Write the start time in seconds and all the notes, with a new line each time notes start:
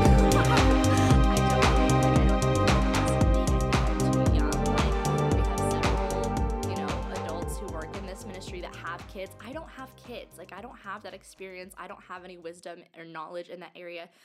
Already playing: G4
0.05 C2 G3 C4 D#4 C5 D#5, kick, closed hi-hat
0.18 closed hi-hat
0.32 A#1, closed hi-hat
0.45 C2, closed hi-hat
0.58 G1, kick, clap, closed hi-hat
0.71 closed hi-hat
0.84 G1, closed hi-hat
0.97 G1, closed hi-hat
1.11 C2, kick, closed hi-hat
1.24 closed hi-hat
1.37 C2, closed hi-hat
1.50 C2, closed hi-hat
1.63 C2, kick, clap, closed hi-hat
1.76 G3 C4 D#4 C5, closed hi-hat
1.89 C2, closed hi-hat
2.03 C2, closed hi-hat
2.16 C2 G3 C4 D#4 C5, kick, closed hi-hat
2.29 closed hi-hat
2.42 C2, closed hi-hat
2.55 G1, closed hi-hat
2.68 C2, kick, clap, closed hi-hat
2.82 closed hi-hat
2.95 G1, clap, closed hi-hat
3.08 C2, closed hi-hat
3.21 G1, kick, closed hi-hat
3.34 closed hi-hat
3.47 C2, kick, closed hi-hat
3.60 C2, closed hi-hat
3.74 C2, kick, clap, closed hi-hat
3.87 G3 C4 D#4 C5, closed hi-hat
4.00 C2, closed hi-hat
4.13 C2, closed hi-hat
4.26 G1 G3 A#3 G4 A4 D5, kick, closed hi-hat
4.39 closed hi-hat
4.53 F1, closed hi-hat
4.66 G1, closed hi-hat
4.79 D2, kick, clap, closed hi-hat
4.92 closed hi-hat
5.05 D2, closed hi-hat
5.18 D2, closed hi-hat
5.31 G1, kick, closed hi-hat
5.45 closed hi-hat
5.58 G1, closed hi-hat
5.71 G1, closed hi-hat
5.84 G1, kick, clap, closed hi-hat
5.97 G3 A#3 D4 A4, closed hi-hat
6.10 G1, closed hi-hat
6.24 G1, closed hi-hat
6.37 G1 G3 A#3 D4 A4 C5, kick, closed hi-hat
6.50 closed hi-hat
6.63 G1, closed hi-hat
6.76 G2, closed hi-hat
6.89 G1, kick, clap, closed hi-hat
7.03 closed hi-hat
7.16 G2, clap, closed hi-hat
7.29 G1, closed hi-hat
7.42 D2, kick, closed hi-hat
7.55 closed hi-hat
7.68 G1, kick, closed hi-hat
7.82 G1, closed hi-hat
7.95 G1, kick, clap, closed hi-hat
8.08 G3 A#3 D4 A4, closed hi-hat
8.21 G1, closed hi-hat
8.34 G1, closed hi-hat
8.47 C2 G3 C4 D#4 C5, kick, closed hi-hat
8.60 closed hi-hat
8.74 A#1, closed hi-hat
8.87 C2, closed hi-hat
9.00 G1, kick, clap, closed hi-hat
9.13 closed hi-hat
9.26 G1, closed hi-hat
9.39 G1, closed hi-hat
9.53 C2, kick, closed hi-hat
9.66 closed hi-hat
9.79 C2, closed hi-hat
9.92 C2, closed hi-hat
10.05 C2, kick, clap, closed hi-hat
10.18 G3 C4 D#4, closed hi-hat
10.31 C2, closed hi-hat
10.45 C2, closed hi-hat
10.58 C2 G3 C4 D#4, kick, closed hi-hat
10.71 closed hi-hat
10.84 C2, closed hi-hat
10.97 G1, closed hi-hat
11.10 C2, kick, clap, closed hi-hat
11.24 closed hi-hat
11.37 G1, clap, closed hi-hat
11.50 C2, closed hi-hat
11.63 G1, kick, closed hi-hat
11.76 closed hi-hat
11.89 C2, kick, closed hi-hat
12.03 C2, closed hi-hat
12.16 G1, kick, clap, closed hi-hat
12.29 G3 C4 D#4, closed hi-hat
12.42 G1, closed hi-hat
12.55 G1, closed hi-hat